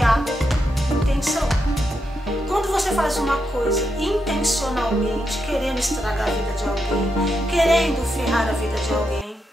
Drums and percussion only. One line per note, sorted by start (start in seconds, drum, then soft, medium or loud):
0.02 kick loud
0.02 ride loud
0.02 cabasa soft
0.27 open hi-hat loud
0.27 ride medium
0.27 cabasa medium
0.40 cross-stick medium
0.40 ride soft
0.40 muted conga medium
0.40 cabasa medium
0.51 kick loud
0.51 snare loud
0.51 clap loud
0.51 ride medium
0.51 cabasa soft
0.66 muted conga soft
0.66 high conga medium
0.77 open hi-hat loud
0.77 ride medium
0.77 high conga medium
0.77 cabasa medium
0.91 low conga medium
0.91 cabasa medium
1.02 kick loud
1.02 ride medium
1.02 cabasa soft
1.16 muted conga medium
1.27 cross-stick medium
1.27 open hi-hat loud
1.27 ride medium
1.27 cabasa medium
1.41 open hi-hat medium
1.41 cabasa soft
1.51 kick loud
1.51 snare loud
1.51 clap loud
1.51 ride medium
1.51 cabasa soft
1.66 snare soft
1.77 open hi-hat loud
1.77 ride medium
1.77 high conga medium
1.77 cabasa medium
1.90 low conga medium
1.90 cabasa medium
2.02 crash medium
2.27 open hi-hat loud
2.77 open hi-hat medium
3.27 open hi-hat loud
3.77 open hi-hat loud
4.27 open hi-hat loud
4.77 open hi-hat loud
5.27 open hi-hat loud
5.41 open hi-hat medium
5.77 open hi-hat loud
6.27 open hi-hat loud
6.77 open hi-hat loud
7.27 open hi-hat loud
7.77 open hi-hat loud
8.27 open hi-hat loud
8.77 open hi-hat medium